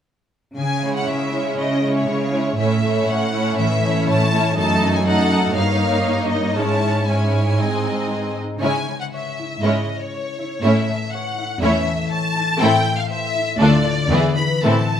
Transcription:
0.57 C#3 G#5
0.82 G#3 C#4 E4 C#5
0.96 F#5
1.07 C#3 C#5 E5
1.32 G#3 C#4 E4 C#5
1.58 C#3 C#4 D#5
1.81 G#3 C#4 E4 C#5
1.96 C#5
2.08 C#3 C#5
2.32 G#3 C#4 E4 C#5
2.57 A2 A3 C#4 E4 C#5 E5
2.83 A3 C#4 E4 C#5
3.07 A2 C#5 F#5
3.33 A3 C#4 E4 C#5
3.57 A2 E3 E5
3.83 A3 C#4 E4 C#5
4.08 A2 C#5 A5
4.32 A3 C#4 E4 C#5
4.56 F#2 A3 D#4 A4 A5
4.82 A3
4.94 G#5
5.05 A3 D#4 A4 D#5 F#5
5.31 D#4
5.54 G2 A#3 D#4 C#5 F5
5.81 A#3
6.06 C#5
6.30 D#4 D#5
6.56 G#2 G#3 C#4 E4 C#5 A5
6.83 G#3
7.06 G#3 C#4 E4 C#5 G#5
7.34 E4
7.59 G#2 G#3 C4 D#4 D#5
7.85 G#3
8.11 C5
8.37 D#4
8.61 C#3 G#3 C#4 E4 C#5 G#5
8.88 G#3
9.00 F#5
9.13 C#5 E5
9.39 E4
9.62 G#2 G#3 C#4 E4 C#5 D#5
9.89 G#3
10.01 C#5
10.14 C#5
10.39 E4
10.63 A2 A3 C#4 E4 C#5 E5
10.89 A3
11.12 C#5 F#5
11.38 E4
11.61 E2 E3 A3 C#4 E4 C#5 E5
11.87 A3
12.11 C#5 A5
12.36 E4
12.59 A2 A3 C4 E4 A4 G5
12.85 A3
12.98 F5
13.10 C5 E5
13.35 E4
13.59 D2 D3 A3 D4 F4 A4 D5
13.86 F4 D5
14.09 E2 E3 B3 E4 G#4
14.36 E4 B4 B5
14.63 A2 E3 C4 E4 A4 A5
14.90 A3

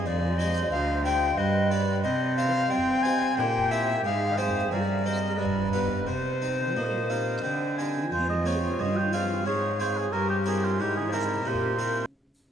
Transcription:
0.06 F2 C5 D5
0.38 D4 G#4 C5 D#5
0.71 D2 F5
1.04 D4 G#4 C5 G5
1.38 G2 B4 D#5
1.71 D4 G4 B4 D5
2.03 C3 C5 D#5
2.37 C4 G4 C5 F5
2.70 C4 G5
3.03 C4 G4 C5 G#5
3.37 A#2 G4 G5
3.71 C4 E4 C5 E5
4.04 G#2 G#4 F5
4.37 C4 F4 C5
4.71 G2 A#4 D5
5.06 C4 G4 C5 D#5
5.38 G2 B4 D5
5.73 B3 F4 G4 B4
6.07 C3 C5
6.42 C4 D#4 G4
6.76 A#2 D#5
7.10 C4 D#4 G4 F5
7.43 D3 G5
7.78 C4 D#4 G4 G#5
8.12 F2 F4 C5
8.30 D#5
8.46 C4 F4 G#4 C#5
8.79 G2 D#5
8.96 G5
9.13 C4 F4 G#4 F5
9.46 G#2 G#4 C#5
9.80 C4 F4 G#4 C5
9.97 G#4
10.12 G2 G4 A#4
10.30 G4
10.46 C4 E4 G#4 A#4
10.64 F4
10.79 G#2 E4 G4
10.97 G#4
11.12 C4 E4 A#4
11.46 A#2 G4 C5
11.78 C4 E4 A#4

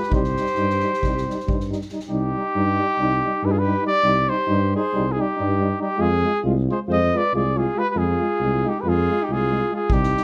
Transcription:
Already playing: G4 B4
0.02 snare
0.09 C2 G3 D#4, kick
0.14 G4 C5
0.24 snare
0.36 G3 D#4, snare
0.46 snare
0.55 G2 G3 D#4, snare
0.69 snare
0.80 G3 D#4, snare
0.93 snare
1.02 C2 G3 D#4, kick, snare
1.17 snare
1.28 G3 D#4, snare
1.40 snare
1.47 G2 G3 D#4, kick
1.60 snare
1.70 G3 D#4, snare
1.81 snare
1.89 G3 D#4, snare
1.99 snare
2.09 C2 G3 D#4 G4
2.35 G3 D#4
2.55 G2 G3 D#4
2.78 G3 D#4
2.98 C2 G3 D#4
3.24 G3 D#4
3.43 G2 G3 D#4 B4
3.47 G4 G#4
3.52 F4
3.58 G4 B4
3.66 G3 D#4
3.82 G3 D#4
3.87 G4 D5
4.04 C2 G3 D#4
4.28 G3 D#4 G4 C5
4.47 G2 G3 D#4
4.72 G3 D#4 G#4
4.77 C5
4.94 C2 G3 D#4
5.10 F4 G#4
5.17 G3 D#4 G4
5.37 G2 G3 D#4
5.60 G3 D#4
5.80 G3 D#4 G4
5.98 F2 G#3 F4 G#4
6.24 G#3 F4
6.44 C2 G#3 F4
6.68 G#3 F4 G#4 C5
6.88 F2 G#3 F4 C5 D#5
7.14 G#3 F4 B4 D5
7.33 C2 G#3 F4 G#4 D5
7.56 G#3 F4 G#4
7.75 G#3 F4 G4 B4
7.88 G4 B4
7.94 F2 G#3 F4 G#4
8.19 G#3 F4
8.38 C2 G#3 F4
8.63 G#3 D#4 F4
8.69 G4
8.79 G4 B4
8.83 F2 G#3 F4
8.89 G#4
9.09 G#3 F4
9.23 D#4 G4
9.28 C2 G#3 F4
9.32 F4 G#4
9.52 G#3 F4
9.70 G#3 F4
9.76 G#4
9.90 C2 G3 D#4 G4, kick
10.03 snare
10.15 G3 D#4, snare

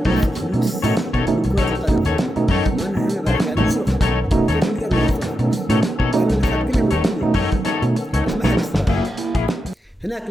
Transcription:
Already playing: D#3 B3 C#4 A4
0.05 B1 B2 A3 C#4 D#4 A4 C#5, kick, open hi-hat, low conga
0.22 muted clean electric guitar stroke, kick, closed hi-hat
0.35 muted clean electric guitar stroke, muted fingered electric bass stroke, closed hi-hat, muted conga
0.53 B2 A3 C#4 D#4, muted clean electric guitar stroke, closed hi-hat
0.65 closed hi-hat, low conga
0.82 A2 B2 A3 C#4 D#4 A4 C#5, closed hi-hat
0.96 muted clean electric guitar stroke, snare, closed hi-hat, high conga
1.13 B2 D#4 A4 C#5, kick, closed hi-hat, high conga
1.27 B2 A3 C#4 D#4, muted clean electric guitar stroke, closed hi-hat
1.44 C2, muted clean electric guitar stroke, closed hi-hat
1.57 B1 D#4 A4 C#5, kick, closed hi-hat, muted conga
1.75 C#4 D#4, closed hi-hat
1.87 B2 A3 C#4 D#4, muted clean electric guitar stroke, kick, closed hi-hat, muted conga
2.05 D#2 D#4 A4 C#5, closed hi-hat
2.18 snare, closed hi-hat, high conga
2.36 B2 A3 C#4 D#4, muted fingered electric bass stroke, muted clean electric guitar stroke, closed hi-hat
2.48 F#2 D#4 A4 C#5, kick, open hi-hat, low conga
2.65 muted clean electric guitar stroke, kick, closed hi-hat, low conga
2.78 muted fingered electric bass stroke, muted clean electric guitar stroke, snare, closed hi-hat, muted conga
2.96 B2 A3 C#4 D#4, muted clean electric guitar stroke
3.09 closed hi-hat
3.26 B1 D#4 A4 C#5, closed hi-hat
3.40 muted clean electric guitar stroke, snare, closed hi-hat, high conga
3.57 A1 B2 A3 C#4 D#4 A4 C#5, closed hi-hat, high conga
3.70 C#4 D#4, muted clean electric guitar stroke, closed hi-hat
3.87 C2, muted clean electric guitar stroke, snare, closed hi-hat
4.01 B1 D#4 A4 C#5, kick, closed hi-hat, muted conga
4.31 B2 A3 C#4 D#4, muted clean electric guitar stroke, kick, closed hi-hat, muted conga
4.48 D#2 D#4 A4 C#5, closed hi-hat
4.62 C#4 D#4, snare, closed hi-hat, high conga
4.78 muted fingered electric bass stroke, muted clean electric guitar stroke
4.91 B1 B2 A3 C#4 D#4 A4 C#5, kick, open hi-hat, low conga
5.08 muted clean electric guitar stroke, kick, closed hi-hat
5.21 muted fingered electric bass stroke, muted clean electric guitar stroke, snare, closed hi-hat, muted conga
5.39 B2 A3 C#4 D#4, muted clean electric guitar stroke, closed hi-hat
5.52 closed hi-hat, low conga
5.69 A2 B2 A3 C#4 D#4 A4 C#5, closed hi-hat
5.83 snare, closed hi-hat, high conga
5.99 B2 D#4 A4 C#5, kick, high conga
6.13 B2 A3 C#4 D#4, muted clean electric guitar stroke, closed hi-hat
6.29 C2, muted clean electric guitar stroke, snare, closed hi-hat
6.43 B1 D#4 A4 C#5, kick, closed hi-hat, muted conga
6.62 C#4 D#4
6.73 B2 A3 C#4 D#4, muted clean electric guitar stroke, kick, closed hi-hat, muted conga
6.91 D#2 D#4 A4 C#5, closed hi-hat
7.04 snare, closed hi-hat, high conga
7.21 B2 A3 C#4 D#4, muted clean electric guitar stroke, muted fingered electric bass stroke
7.34 F#2 C#4 D#4 A4 C#5, kick, open hi-hat, low conga
7.52 muted clean electric guitar stroke, kick, closed hi-hat, low conga
7.65 D#4 A4 C#5, muted fingered electric bass stroke, snare, closed hi-hat, muted conga
7.82 B2 A3 C#4 D#4, closed hi-hat
7.96 muted clean electric guitar stroke, closed hi-hat
8.13 C#2 D#4 A4 C#5, closed hi-hat
8.26 muted clean electric guitar stroke, snare, high conga
8.44 B1 B2 A3 C#4 D#4 A4 C#5, snare, high conga
8.57 C#4 D#4, muted clean electric guitar stroke, snare
8.74 G1, muted clean electric guitar stroke, snare
8.87 F#1 F#3 A#3 E4 G#4, kick, crash, muted conga
9.05 muted clean electric guitar stroke, closed hi-hat
9.17 A#3 E4, muted clean electric guitar stroke, closed hi-hat, muted conga
9.35 A#1 A#3 E4 G#4, kick, closed hi-hat
9.48 A#3 E4, muted clean electric guitar stroke, snare, high conga
9.65 F#3, muted fingered electric bass stroke, muted clean electric guitar stroke, closed hi-hat

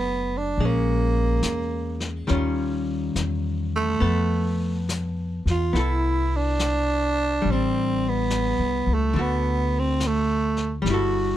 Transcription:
Already playing: F#1 F#3 A3 B3 D4
0.37 D4
0.57 A#1 G#3, brush sweep
0.65 A#3 C#4
1.42 E2, snare, hi-hat pedal
2.00 snare
2.27 D#2 D#3 G3 C#4 F4, brush sweep, snare
3.15 E2, snare, hi-hat pedal
3.76 A3
4.00 F2 B3 A4, brush sweep
4.89 snare, hi-hat pedal
5.46 E2, snare
5.50 F4
5.73 C2 B3 E4 A4, brush sweep, snare
5.80 E4
6.36 D4
6.59 snare, hi-hat pedal
7.42 A1 G3, brush sweep
7.51 C4 D4
8.09 B3
8.30 snare, hi-hat pedal
8.59 C2
8.87 C#2
8.94 A3
9.14 D2 D3 A3, brush sweep
9.19 B3 F#4
9.79 C4
10.00 snare, hi-hat pedal
10.07 A3
10.56 snare
10.82 G1 G3, brush sweep, snare
10.90 E4 F#4 A4

